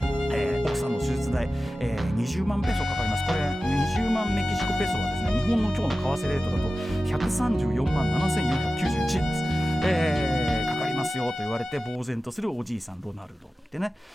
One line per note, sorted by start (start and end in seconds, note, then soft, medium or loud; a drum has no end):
0.00 0.43 C#2 medium
0.00 1.32 C#3 medium
0.00 0.67 F3 medium
0.00 0.34 B3 medium
0.00 1.01 C#4 medium
0.00 2.64 G#4 medium
0.00 1.95 F5 medium
0.00 kick loud
0.35 1.65 B3 medium
0.52 0.78 B1 medium
0.68 1.98 F3 medium
0.68 clap loud
1.01 1.28 C#2 medium
1.01 2.30 C#4 medium
1.33 1.47 D#2 medium
1.33 2.71 C#3 medium
1.33 kick loud
1.50 1.63 C#2 medium
1.66 2.71 B3 medium
1.82 1.96 B1 medium
1.98 2.12 C#2 medium
1.98 2.71 F3 medium
1.98 clap loud
2.30 2.44 D#2 medium
2.30 2.96 C#4 medium
2.47 2.61 C#2 medium
2.64 2.91 F#1 medium
2.64 3.58 F#5 loud
2.64 kick loud
2.64 crash medium
2.96 3.50 F#1 medium
2.96 4.27 D#4 medium
3.29 4.60 F#3 medium
3.29 clap loud
3.62 4.02 F1 medium
3.62 6.23 A#3 medium
3.62 3.98 G#5 medium
3.95 5.29 F#5 loud
3.95 kick loud
4.27 4.54 F#1 medium
4.27 5.58 D#4 medium
4.60 4.87 G#1 medium
4.60 5.91 F#3 medium
4.60 clap loud
4.93 5.20 F1 medium
4.93 7.54 F#4 medium
5.26 5.52 F#1 medium
5.26 5.59 D#5 medium
5.26 kick loud
5.58 6.12 F#1 loud
5.58 6.90 D#4 medium
5.58 7.51 D#5 medium
5.91 7.21 F#3 medium
5.91 clap loud
6.23 6.64 F1 medium
6.23 8.83 A#3 medium
6.56 7.94 F#2 medium
6.56 kick loud
6.89 7.16 F#1 loud
6.89 8.19 D#4 medium
7.21 7.48 G#1 medium
7.21 8.51 F#3 medium
7.21 clap loud
7.54 7.81 C#2 medium
7.54 10.15 F#4 medium
7.87 8.14 D#2 loud
7.87 9.16 D#3 medium
7.87 8.87 F#5 loud
7.87 kick loud
8.19 8.73 D#2 medium
8.19 9.49 D#4 medium
8.19 tambourine medium
8.51 11.05 F#3 medium
8.51 clap medium
8.84 9.25 C#2 medium
8.84 11.05 A#3 medium
8.84 9.18 G#5 medium
8.84 tambourine medium
9.16 11.05 D#3 medium
9.16 11.95 F#5 medium
9.16 kick loud
9.49 9.77 D#2 medium
9.49 11.05 D#4 medium
9.49 tambourine medium
9.83 10.17 F2 medium
9.83 clap loud
10.15 10.42 C#2 medium
10.15 11.05 F#4 medium
10.15 tambourine medium
10.48 kick loud
10.48 snare medium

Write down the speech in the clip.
えー奥さんの手術代、えー20万ペソかかります、これ、20万メキシコペソはですね日本の今日の為替レートだと 134万7491円です、えーかかりますよと言われて、呆然とするおじいさん、ロナルドってね、